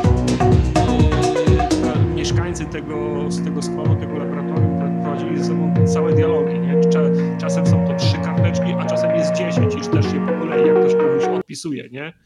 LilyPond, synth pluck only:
\new Staff \with { instrumentName = "Synth pluck" } { \time 4/4 \key bes \phrygian \tempo 4 = 126 b'16 r8 fis'16 r8 dis'16 b16 dis'16 fis'16 r16 b'16 fis'16 r16 dis'16 b16 | r1 | r1 | r1 |
r1 | b16 r8 dis'16 fis'16 r16 b'16 r16 fis'16 dis'16 fis'16 r16 dis'16 r16 fis'16 r16 | }